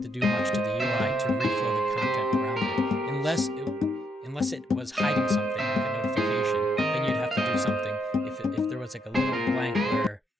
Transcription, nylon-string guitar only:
Already playing: C4
0.23 G#3
0.39 C4
0.53 G#3
1.00 A#3
1.29 C4
1.44 E4
2.02 C4
2.33 C4
2.62 A#3
2.78 C4
2.91 A#3
3.38 C4
3.67 C#4
3.81 D#4
4.40 C4
4.70 C4
5.00 G#3
5.16 C4
5.30 G#3
5.76 A#3
6.04 C4
6.17 E4
6.78 C4
7.08 C4
7.37 A#3
7.54 C4
7.67 A#3
8.14 C4
8.44 C#4
8.57 D#4
9.17 C4
9.47 C4
9.75 G#3
9.92 C4

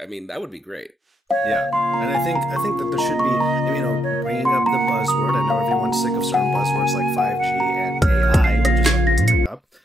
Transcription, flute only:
1.31 C#5
1.72 F5
2.99 D#5
4.04 C#5
4.24 F5
4.45 F#5
4.66 F#5
5.08 A#5
6.34 G#5
7.39 F#5
8.02 C#5
8.44 F5

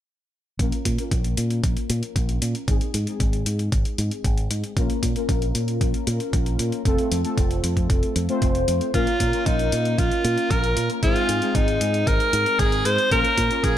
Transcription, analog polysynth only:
0.59 A#3 C#4 F4 A#4
0.98 A#3 C#4 F4 A#4
2.68 G#3 C4 D#4 G#4
3.07 G#3 C4 D#4 G#4
4.77 A#3 C#4 F4 A#4
5.16 A#3 C#4 F4 A#4
6.85 A3 C4 F4 A4
7.24 A3 C4 F4 A4
8.29 A3 C4 F4 C5
8.94 A#3 C#4 F4 A#4
9.33 A#3 C#4 F4 A#4
11.03 G#3 C4 D#4 G#4
11.42 G#3 C4 D#4 G#4
13.11 A#3 C#4 F4 A#4
13.51 A#3 C#4 F4 A#4

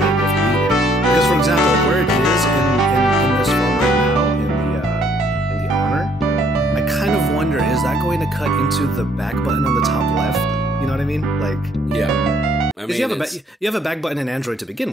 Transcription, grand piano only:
0.01 G3 G4 G5
0.19 G3 G4 G5
0.53 B3 B4 B5
0.69 D4 D5 D6
1.03 B3 B4 G5
1.39 D4 D5 D6
1.74 F#3 F#4 F#5
2.08 A3 A4 A5
2.43 D4 D5 D6
2.78 G3 G4 G5
2.95 G3 G4 G5
3.30 B3 B4 B5
3.47 D4 D5 D6
3.82 B3 B4 G5
4.15 D4 D5 D6
4.49 F#3 D4 E4
4.84 E5
5.01 F#5
5.20 E5
5.69 G3 B3 D4 G5
6.21 G3 B3 D4 D5
6.38 E5
6.55 D5
7.08 F#3 D4 E4 F#5
7.58 F#3 D4 E4 A5
7.76 B5
7.95 A5
8.46 G3 B3 D4 C#6
9.32 G3 B3 D4
9.49 E6
9.66 C#6
9.82 F#3 D4 E4 D6
10.01 A5
10.17 F#5
10.35 C#5
11.23 G3 B3 D4
11.91 D5
12.09 G3 B3 D4 C#5
12.26 E5
12.43 F5
12.60 F#5

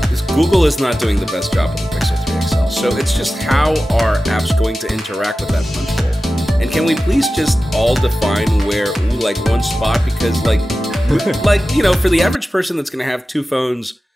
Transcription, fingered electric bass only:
Already playing: A1
0.29 E2
0.53 E2
1.17 A2
1.53 A1
1.92 A1
2.27 E2
2.52 E2
3.16 A2
3.51 A1
3.90 A1
4.25 E2
4.89 A2
5.49 A1
5.88 A1
6.24 E2
6.48 E2
7.12 A2
7.48 A1
7.87 A1
8.22 E2
8.47 E2
9.11 A2
9.46 A1
9.85 A1
10.20 E2
10.45 E2
11.09 A2
11.44 A1
11.83 A1
12.19 E2

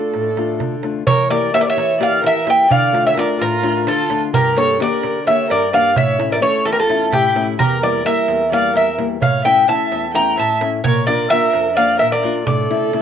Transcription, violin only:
Already playing: A4
1.08 A#4
1.31 A#4
1.55 C#5
1.61 A#4
1.68 C#5
2.01 D5
2.24 A#4
2.48 E5
2.70 D5
3.06 C#5
3.16 A#4
3.40 F4
3.88 F4
4.34 G4
4.58 A4
4.81 A#4
5.28 C#5
5.50 A#4
5.73 D5
5.97 C#5
6.32 A#4
6.43 A4
6.66 E4
6.72 G4
6.81 F4
7.13 E4
7.59 G4
7.82 A#4
8.06 A#4
8.52 D5
8.76 A#4
9.21 C#5
9.45 E5
9.68 E5
10.14 G5
10.38 E5
10.84 A#4
11.07 A#4
11.30 A#4
11.76 D5
11.99 A#4
12.11 A#4
12.45 A4

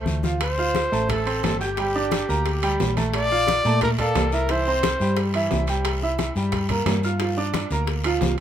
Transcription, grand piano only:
Already playing: A3 A4 C5
0.24 F3 F4 F5
0.58 F4 F5 F6
0.92 A3 A4 A5
1.26 C4 C5 C6
1.61 G4 G5 G6
1.78 G3 G4 G5
1.95 D4 D5 D6
2.29 A#3 A#4 A#5
2.63 G3 G4 G5
2.97 A3 A4 A5
3.31 F4 F5 F6
3.65 A3 A4 A5
3.99 A#3 D5 F5
4.33 E4 E5 E6
4.50 E3 E4 E5
4.67 C4 C5 C6
5.01 G3 G4 G5
5.35 E3 E4 E5
5.69 G3 G4 G5
6.03 E4 E5 E6
6.37 G3 G4 G5
6.70 A#3 A#4 A#5
7.04 F4 F5 F6
7.20 F3 F4 F5
7.37 D4 D5 D6
7.71 A#3 A#4 A#5
8.05 F3 F4 F5

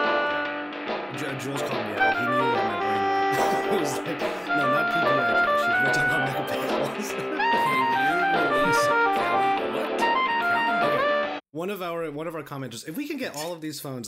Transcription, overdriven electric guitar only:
0.04 G2 E3
0.30 G2 D3
0.45 G2 D3
0.71 G2 D3
0.86 G2 E3
1.14 G2 D3
1.29 G2 D3
1.55 G2 D3
1.71 G2 E3
1.96 G2 D3
2.12 G2 D3
2.39 G2 D3
2.54 G2 E3
2.82 G2 D3
2.96 G2 D3
3.22 G2 D3
3.36 G2 E3
3.63 G2 D3
3.77 G2 D3
4.04 G2 D3
4.20 G2 E3
4.46 G2 D3
4.61 D3 A3
4.88 D3 A3
5.02 D3 B3
5.29 D3 A3
5.44 D3 A3
5.70 D3 A3
5.86 D3 B3
6.12 D3 A3
6.27 C3 G3
6.53 C3 G3
6.68 C3 A3
6.94 C3 G3
7.09 C3 G3
7.34 C3 G3
7.51 C3 A3
7.77 C3 G3
7.91 G2 D3
8.18 G2 D3
8.34 G2 E3
8.60 G2 D3
8.75 G2 D3
9.03 G2 D3
9.16 G2 E3
9.43 G2 D3
9.58 D3 A3
9.84 D3 A3
10.00 D3 B3
10.26 D3 A3
10.41 D3 A3
10.68 D3 A3
10.83 D3 B3
11.09 D3 A3
11.23 G2 D3

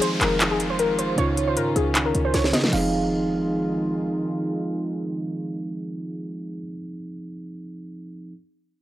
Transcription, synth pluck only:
0.01 C5
0.21 A#4
0.51 G#4
0.70 C5
0.79 A#4
0.99 C5
1.18 C#5
1.48 C5
1.57 A#4
1.76 G#4
2.06 A#4
2.25 C5
2.34 C#5
2.53 D#5
2.73 F5

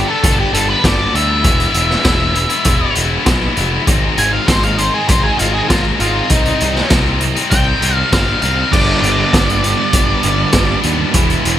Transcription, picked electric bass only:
0.24 G1
0.54 G1
0.84 G1
1.14 D2
1.45 E1
1.75 E1
2.06 E1
2.66 E1
2.97 E1
3.27 B1
3.58 F1
3.87 G#1
4.18 G#1
4.49 G#1
5.09 G#1
5.41 G#1
5.70 G#1
6.00 G#1
6.31 C2
6.62 C2
6.91 C2
7.52 C2
7.82 C2
8.13 G1
8.42 C2
8.74 G1
9.02 G1
9.34 G1
9.94 G1
10.24 G1
10.54 G1
10.84 D#2
11.15 E1
11.45 E1

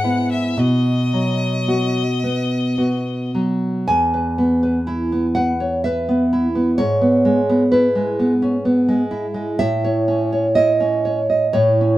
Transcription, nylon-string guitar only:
Already playing: G#2
0.04 B3 E4
0.57 B2
1.13 F#3
1.68 B3 F#4
2.24 B3
2.78 B3 F#4
3.35 F#3
3.88 E2 G#5
4.14 B4
4.38 B3
4.63 B4
4.87 E4
5.12 B3
5.35 B4 F#5
5.60 C#5
5.84 B4 E5
6.09 B3
6.33 E4
6.55 B3
6.78 G#2 C#5
7.01 B3
7.25 G#3
7.49 B3
7.72 E4 B4
7.95 G#3
8.19 B3
8.42 C#4
8.65 B3
8.88 G#3
9.11 E4
9.34 G#3
9.59 A2 E5
9.84 C#5
10.08 C#4
10.32 C#5
10.55 E4 D#5
10.80 C#4
11.05 C#5
11.30 D#5
11.53 A2 C#5
11.81 C#4

